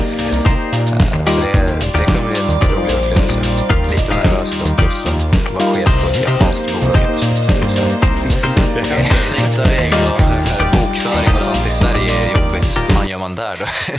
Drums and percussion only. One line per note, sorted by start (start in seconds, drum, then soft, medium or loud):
0.19 open hi-hat loud
0.19 shaker medium
0.32 closed hi-hat medium
0.32 shaker soft
0.46 kick loud
0.46 closed hi-hat medium
0.46 shaker soft
0.73 open hi-hat loud
0.73 shaker medium
0.87 closed hi-hat soft
0.87 shaker soft
1.00 kick loud
1.00 snare loud
1.00 closed hi-hat medium
1.00 shaker soft
1.13 closed hi-hat medium
1.27 open hi-hat loud
1.27 shaker medium
1.40 closed hi-hat soft
1.40 shaker soft
1.54 kick loud
1.54 closed hi-hat medium
1.54 shaker soft
1.68 closed hi-hat soft
1.81 open hi-hat loud
1.81 shaker medium
1.95 closed hi-hat soft
1.95 shaker soft
2.08 kick loud
2.08 snare loud
2.08 closed hi-hat medium
2.08 shaker soft
2.35 open hi-hat loud
2.35 shaker medium
2.49 closed hi-hat medium
2.49 shaker soft
2.62 kick loud
2.62 closed hi-hat medium
2.62 shaker soft
2.89 open hi-hat loud
2.89 shaker medium
3.03 closed hi-hat soft
3.03 shaker soft
3.16 kick loud
3.16 snare loud
3.16 closed hi-hat medium
3.16 shaker soft
3.30 closed hi-hat medium
3.43 open hi-hat loud
3.43 shaker medium
3.57 closed hi-hat soft
3.57 shaker soft
3.70 kick loud
3.70 closed hi-hat medium
3.70 shaker soft
3.84 closed hi-hat soft
3.97 kick medium
3.97 open hi-hat loud
3.97 shaker medium
4.11 closed hi-hat soft
4.11 shaker soft
4.25 kick loud
4.25 snare loud
4.25 closed hi-hat medium
4.25 shaker soft
4.38 closed hi-hat soft
4.52 open hi-hat loud
4.52 shaker medium
4.66 closed hi-hat medium
4.66 shaker soft
4.79 kick loud
4.79 closed hi-hat medium
4.79 shaker soft
4.93 closed hi-hat soft
5.06 open hi-hat loud
5.06 shaker medium
5.20 closed hi-hat soft
5.20 shaker soft
5.33 kick loud
5.33 snare loud
5.33 closed hi-hat medium
5.33 shaker soft
5.46 closed hi-hat medium
5.60 open hi-hat loud
5.60 shaker medium
5.73 closed hi-hat soft
5.73 shaker soft
5.87 kick loud
5.87 closed hi-hat medium
5.87 crash medium
5.87 shaker soft
6.00 closed hi-hat soft
6.14 open hi-hat loud
6.14 shaker medium
6.27 closed hi-hat soft
6.27 shaker soft
6.41 kick loud
6.41 snare loud
6.41 closed hi-hat medium
6.41 shaker soft
6.68 open hi-hat loud
6.68 shaker medium
6.82 closed hi-hat medium
6.82 shaker soft
6.95 kick loud
6.95 closed hi-hat medium
6.95 shaker soft
7.22 open hi-hat loud
7.22 shaker medium
7.36 closed hi-hat soft
7.36 shaker soft
7.49 kick loud
7.49 snare loud
7.49 closed hi-hat medium
7.49 shaker soft
7.63 closed hi-hat medium
7.76 open hi-hat loud
7.76 shaker medium
7.90 closed hi-hat soft
7.90 shaker soft
8.03 kick loud
8.03 closed hi-hat medium
8.03 shaker soft
8.17 closed hi-hat soft
8.30 kick medium
8.30 open hi-hat loud
8.30 shaker medium
8.44 closed hi-hat soft
8.44 shaker soft
8.57 kick loud
8.57 snare loud
8.57 closed hi-hat medium
8.57 shaker soft
8.84 open hi-hat loud
8.84 shaker medium
8.98 closed hi-hat medium
8.98 shaker soft
9.11 kick loud
9.11 closed hi-hat medium
9.11 shaker soft
9.38 open hi-hat loud
9.38 shaker medium
9.52 closed hi-hat soft
9.52 shaker soft
9.65 kick loud
9.65 snare loud
9.65 closed hi-hat medium
9.65 shaker soft
9.79 closed hi-hat medium
9.92 open hi-hat loud
9.92 shaker medium
10.05 closed hi-hat soft
10.05 shaker soft
10.19 kick loud
10.19 closed hi-hat medium
10.19 shaker soft
10.33 closed hi-hat soft
10.46 open hi-hat loud
10.46 shaker medium
10.60 closed hi-hat soft
10.60 shaker soft
10.73 kick loud
10.73 snare loud
10.73 closed hi-hat medium
10.73 shaker soft
11.00 open hi-hat loud
11.00 shaker medium
11.14 closed hi-hat medium
11.14 shaker soft
11.27 kick loud
11.27 closed hi-hat medium
11.27 shaker soft
11.54 open hi-hat loud
11.54 shaker medium
11.68 closed hi-hat soft
11.68 shaker soft
11.81 kick loud
11.81 snare loud
11.81 closed hi-hat medium
11.81 shaker soft
11.95 closed hi-hat medium
12.08 open hi-hat loud
12.08 shaker medium
12.22 closed hi-hat soft
12.22 shaker soft
12.35 kick loud
12.35 closed hi-hat medium
12.35 shaker soft
12.49 closed hi-hat soft
12.63 kick medium
12.63 open hi-hat loud
12.63 shaker medium
12.76 closed hi-hat soft
12.76 shaker soft
12.89 kick loud
12.89 snare loud
12.89 closed hi-hat medium
12.89 shaker soft